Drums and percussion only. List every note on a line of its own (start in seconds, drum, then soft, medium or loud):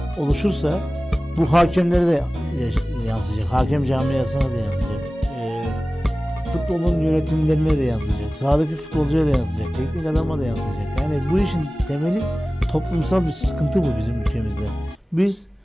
0.13 closed hi-hat medium
0.30 kick loud
0.30 closed hi-hat medium
0.72 closed hi-hat medium
0.94 closed hi-hat medium
1.12 kick loud
1.12 cross-stick loud
1.12 closed hi-hat medium
1.36 closed hi-hat medium
1.53 closed hi-hat medium
1.77 cross-stick medium
1.77 closed hi-hat medium
1.94 kick loud
1.94 closed hi-hat loud
2.35 closed hi-hat medium
2.76 kick loud
2.76 cross-stick loud
2.76 closed hi-hat loud
3.00 closed hi-hat soft
3.17 open hi-hat medium
3.41 closed hi-hat medium
3.58 kick loud
3.58 closed hi-hat loud
4.00 closed hi-hat medium
4.23 closed hi-hat medium
4.40 kick loud
4.40 cross-stick loud
4.40 closed hi-hat medium
4.64 closed hi-hat medium
4.81 kick medium
4.81 closed hi-hat medium
5.05 closed hi-hat medium
5.22 kick loud
5.22 closed hi-hat medium
5.64 closed hi-hat medium
6.05 kick loud
6.05 cross-stick loud
6.05 closed hi-hat loud
6.29 closed hi-hat soft
6.46 closed hi-hat medium
6.70 closed hi-hat medium
6.87 kick loud
6.87 closed hi-hat medium
7.29 closed hi-hat medium
7.51 closed hi-hat soft
7.69 kick loud
7.69 cross-stick loud
7.69 closed hi-hat loud
7.93 closed hi-hat medium
8.10 kick medium
8.10 closed hi-hat medium
8.34 closed hi-hat medium
8.51 kick loud
8.51 closed hi-hat medium
8.92 closed hi-hat medium
9.33 kick loud
9.33 cross-stick loud
9.33 closed hi-hat loud
9.57 closed hi-hat soft
9.74 closed hi-hat medium
9.98 closed hi-hat medium
10.15 kick loud
10.15 closed hi-hat loud
10.57 closed hi-hat medium
10.79 closed hi-hat medium
10.97 kick loud
10.97 cross-stick loud
10.97 closed hi-hat medium
11.21 closed hi-hat medium
11.38 kick medium
11.38 closed hi-hat medium
11.62 closed hi-hat medium
11.79 kick loud
11.79 closed hi-hat loud
12.21 closed hi-hat medium
12.62 kick loud
12.62 cross-stick loud
12.62 closed hi-hat medium
12.86 closed hi-hat soft
13.02 closed hi-hat medium
13.27 closed hi-hat medium
13.44 kick loud
13.44 closed hi-hat loud
13.85 closed hi-hat medium
14.08 closed hi-hat soft
14.26 kick loud
14.26 cross-stick loud
14.26 closed hi-hat medium
14.50 closed hi-hat medium
14.67 closed hi-hat medium
14.91 closed hi-hat medium